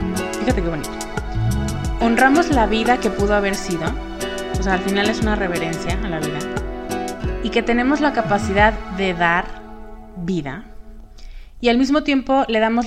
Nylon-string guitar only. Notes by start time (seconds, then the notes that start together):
Already playing: A3 E4 F#4 G#4 E5
0.14 A3 E4 F#4
0.18 G#4 C#5
2.00 B3 E4 F#4 G4 D5
2.34 B3 E4 F#4 G4 D5
2.83 B3 E4 F#4
2.87 G4 D5
4.19 B3 E4 F#4 G4 D5
4.70 B3 E4 F#4 G4 D5
5.04 B3 E4 F#4 G4 E5
5.54 B3 E4 F#4 G4 D5
6.21 B3 E4 F#4 G4 D5
6.89 B3 E4 F#4 G4 F#5
7.20 A3 E4
7.24 F#4 G#4 C#5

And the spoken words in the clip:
fíjate qué bonito, honramos la vida que pudo haber sido, o sea, al final es una reverencia a la vida, y que tenemos la capacidad de dar vida, y al mismo tiempo le damos